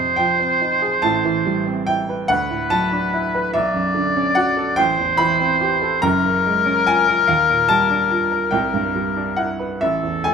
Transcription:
Already playing: F2 C3 C5 D#5
0.16 F3 G5
0.40 C4
0.61 D#4
0.82 G#4
1.02 A1 A2 A5
1.24 E3
1.46 G3
1.66 C4
1.87 E4 G5
2.09 B4
2.28 D2 B4 F#5
2.50 A2
2.70 F#3 A5
2.92 D4
3.14 E4
3.35 B4
3.53 B1 D5 E5
3.74 F#2
3.95 D3
4.16 C#4
4.35 F#4 F#5
4.57 A4
4.76 A1 C5 G5
4.98 E2
5.17 E3 B5
5.39 C4
5.61 G4
5.82 A4
6.02 F#1 F#2 A#4 A#5
6.25 C#3
6.46 G#3
6.66 C#4
6.87 F4 G#5
7.08 A#4
7.28 D#2 F5
7.50 A#2
7.68 G3 A5
7.90 D4
8.10 F4
8.31 A#4
8.51 C2 G5
8.74 G2
8.95 G3
9.16 D4
9.36 E4 F#5
9.59 B4
9.81 A1 A4 E5
10.03 E2
10.24 A3 G#5

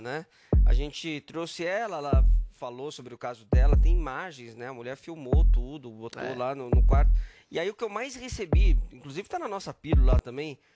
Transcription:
0.53 kick
2.13 kick
3.53 kick
3.73 kick
5.33 kick
6.73 kick
6.93 kick
8.53 kick
9.93 kick
10.13 kick

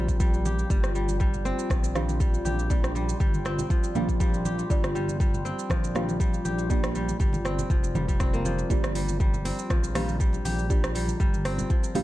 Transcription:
Already playing: A#1 F3 G3 C4 F4 D5 G5 A#5
0.09 kick, muted conga, shaker
0.20 G3, kick, shaker
0.34 muted conga, shaker
0.45 G4, high conga, shaker
0.59 muted conga, shaker
0.70 G1 G3 A#3 D4 F4 G4 D5 C6, kick, high conga, shaker
0.84 cross-stick, shaker
0.95 G3, muted conga, shaker
1.09 high conga, shaker
1.20 G3, kick, muted conga, shaker
1.34 low conga, shaker
1.45 C4, muted conga, shaker
1.59 shaker
1.70 A#1 F3, kick, cross-stick, mid tom, high conga, shaker
1.84 muted conga, shaker
1.95 G3 A#3 D4 F4 G4 F5, cross-stick, mid tom, high conga, shaker
2.09 mid tom, muted conga, shaker
2.20 G3, kick, shaker
2.34 muted conga, shaker
2.45 A#1 G4, high conga, shaker
2.59 muted conga, shaker
2.70 G3 A#3 D4 F4 G4 D5, kick, shaker
2.84 cross-stick, shaker
2.95 G3, muted conga, shaker
3.09 high conga, shaker
3.20 G1 G3, kick, muted conga, shaker
3.34 mid tom, shaker
3.45 C4, cross-stick, muted conga, shaker
3.59 low conga, shaker
3.70 F3, kick, high conga, shaker
3.84 muted conga, shaker
3.95 A#1 G3 A#3 D4 F4 G4 F5, mid tom, high conga, low conga, shaker
4.09 kick, muted conga, shaker
4.20 G3, kick, shaker
4.34 muted conga, shaker
4.45 G4, high conga, shaker
4.59 muted conga, shaker
4.70 G1 G3 A#3 D4 F4 G4 D5, kick, high conga, shaker
4.84 cross-stick, shaker
4.95 G3, muted conga, shaker
5.08 high conga, shaker
5.20 G3, kick, muted conga, shaker
5.34 low conga, shaker
5.45 C4, muted conga, shaker
5.59 shaker
5.70 A#1 F3, kick, cross-stick, mid tom, high conga, shaker
5.84 muted conga, shaker
5.95 G3 A#3 D4 F4 G4 F5, cross-stick, mid tom, high conga, shaker
6.09 mid tom, muted conga, shaker
6.20 G3, kick, shaker
6.33 muted conga, shaker
6.45 A#1 G4, high conga, shaker
6.59 muted conga, shaker
6.70 G3 A#3 D4 F4 G4 D5, kick, high conga, shaker
6.84 cross-stick, shaker
6.95 G3, muted conga, shaker
7.09 high conga, shaker
7.20 G1 G3, kick, muted conga, shaker
7.33 mid tom, low conga, shaker
7.45 C4, cross-stick, muted conga, shaker
7.59 low conga, shaker
7.70 F1 F3, kick, high conga, shaker
7.84 muted conga, shaker
7.95 G3, mid tom, high conga, low conga, shaker
8.08 G3, kick, muted conga, shaker
8.20 C4, kick, cross-stick, shaker
8.33 A#3, muted conga, shaker
8.45 F3, high conga, shaker
8.59 muted conga, shaker
8.70 G1 G3 A#3 D4 F4 G4 D5 A#5, kick, high conga, shaker
8.84 cross-stick, shaker
8.95 G3, open hi-hat, muted conga, shaker
9.09 high conga, shaker
9.20 G3, kick, muted conga, shaker
9.34 low conga, shaker
9.45 C4, open hi-hat, muted conga, shaker
9.59 shaker
9.70 A#1 F3, kick, cross-stick, mid tom, high conga, shaker
9.84 muted conga, shaker
9.95 G3 A#3 D4 F4 G4 F5, cross-stick, open hi-hat, mid tom, high conga, shaker
10.09 mid tom, muted conga, shaker
10.20 G3, kick, shaker
10.33 muted conga, shaker
10.45 A#1 G4, open hi-hat, high conga, shaker
10.58 muted conga, shaker
10.70 G3 A#3 D4 F4 G4 D5, kick, shaker
10.84 cross-stick, shaker
10.95 G3, open hi-hat, muted conga, shaker
11.08 high conga, shaker
11.20 G1 G3, kick, muted conga, shaker
11.34 mid tom, shaker
11.45 C4, cross-stick, open hi-hat, muted conga, shaker
11.59 low conga, shaker
11.70 F3, kick, high conga, shaker
11.84 muted conga, shaker
11.95 A#1 G3 A#3 D4 F4 G4 F5, open hi-hat, mid tom, high conga, low conga, shaker

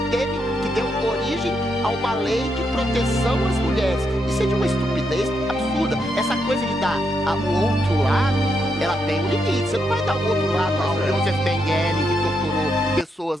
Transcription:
Already playing: G1 G2 D4 A#4 D5 A#5
0.37 C4 G4 C5 A5
0.86 D5
1.33 A#3 G4 D5 G5
1.82 D4
2.28 C2 C3 C4 G4 A4 C5 F5
2.75 A#3
3.22 A3
3.69 G3 D#5
4.15 G4 C5 D#5
4.62 F4
5.08 G3 D#4 C5
5.54 A3 G5
6.01 G1 G2 A#3 D4 D5 C6
6.46 A#5
6.93 G3 D5
7.39 A3 A5
7.85 A#3 D4 A#4 G5
8.31 C4
8.77 D4 D#4 A#4 D5
9.26 F4 F5
9.72 G1 G2 D#4 G4 C5 D#5
10.21 G4
10.66 D#4 G4 C5
11.12 C4 G5
11.59 D4 F4 A4 A5
12.05 C4
12.50 C4 D#4 C5 D#5 A5

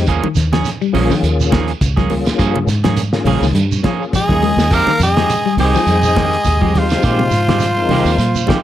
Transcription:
0.06 D#2 F3 A#3 C#4 G#4, kick, closed hi-hat, shekere
0.24 D#3, muted fingered electric bass stroke, high conga
0.35 D#2, snare, closed hi-hat, shekere
0.53 F3 C#4 G#4, muted clean electric guitar stroke, snare, closed hi-hat, low conga
0.65 snare, closed hi-hat, shekere
0.81 G3, shekere
0.93 A#1 F3 A#3 C#4 F4 G#4, open hi-hat, high conga, low conga, shekere
1.10 D#3 F3, shekere
1.23 D#2, closed hi-hat, shekere
1.40 shekere
1.52 D#3 F3 A#3 C#4 G#4, kick, snare, closed hi-hat, high conga
1.68 closed hi-hat, shekere
1.81 C#2, kick, closed hi-hat, shekere
1.97 F3 A#3 C#4 G#4, kick, snare, high conga
2.10 A#3 C#4 F4 G#4, open hi-hat, high conga, low conga, shekere
2.26 snare, closed hi-hat, shekere
2.38 G2 F3 A#3 C#4 G#4, kick, snare, closed hi-hat, shekere
2.55 C#3, high conga
2.67 G#2, snare, closed hi-hat, shekere
2.84 F3 A#3 C#4 G#4, snare, closed hi-hat, high conga, low conga
2.97 closed hi-hat, shekere
3.13 A#3 C#4 F4 G#4, snare, shekere
3.25 A#1 C#3 F3 A#3 C#4 G#4, open hi-hat, high conga, low conga, shekere
3.41 C#2 D#3, snare, shekere
3.54 G2, closed hi-hat, high conga, shekere
3.72 shekere
3.82 F3 A#3 C#4 F4 G#4, kick, snare, closed hi-hat, high conga
3.99 A#3 C#4 F4 G#4, shekere
4.13 F3 G#3 G#4 D#5, kick, closed hi-hat, shekere
4.28 D#2 A#3 C#4 F4 G#4, kick, snare, high conga
4.42 G#3, open hi-hat, low conga, shekere
4.57 D#2, snare, shekere
4.71 F2 D#3 G#3 A#3 C4 G4 A#4, kick, closed hi-hat, shekere
4.75 F5
4.87 D#3, muted fingered electric bass stroke, snare, high conga
5.00 F2 G#3 G#4 D#5, closed hi-hat, shekere
5.17 F3 G#3 C4 G4, snare, closed hi-hat
5.30 closed hi-hat, shekere
5.46 G3, shekere
5.57 C2 D#3 G#3 C4 D#4 G4 G#4 G5, open hi-hat, high conga, low conga, shekere
5.62 D#5
5.74 F3, shekere
5.87 F2, closed hi-hat, high conga, shekere
6.03 shekere
6.16 D#3 G#3 C4 G4, kick, snare, closed hi-hat, high conga
6.31 closed hi-hat, shekere
6.44 D#2, kick, closed hi-hat, shekere
6.61 F3 G#3 C4 G4, kick, high conga
6.74 F3 G#3 C4 D#4 F4 G4, snare, open hi-hat, high conga, low conga, shekere
6.79 C5
6.89 snare, closed hi-hat, shekere
7.02 A#2 D#3 G#3 C4 G4, kick, closed hi-hat, shekere
7.19 C3, high conga
7.31 G#2, snare, closed hi-hat, shekere
7.48 D#3 G#3 C4 G4, snare, closed hi-hat, high conga, low conga
7.59 snare, closed hi-hat, shekere
7.76 G#3 C4 D#4 A#4, shekere
7.89 C2 C3 D#3 G#3 C4 G4, open hi-hat, high conga, low conga, shekere
8.05 D#2, shekere
8.18 A#2, closed hi-hat, high conga, shekere
8.35 shekere
8.47 D#3 F3 G#3 C4 D#4 G4, kick, snare, closed hi-hat, high conga

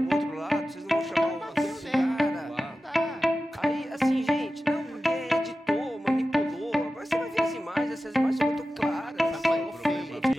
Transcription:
0.12 D4
0.52 D4
0.91 E4
1.17 E4
1.57 D4
1.94 C4
2.20 D4
2.59 muted clean electric guitar stroke
2.96 E4
3.24 E4
3.64 D4
4.02 C4
4.29 D4
4.67 D4
5.06 E4
5.31 E4
5.69 D4
6.07 C4
6.34 D4
6.74 D4
7.12 E4
7.38 E4
7.77 D4
8.16 C4
8.41 D4
8.82 D4
9.20 E4
9.45 E4
9.85 D4
10.24 C4

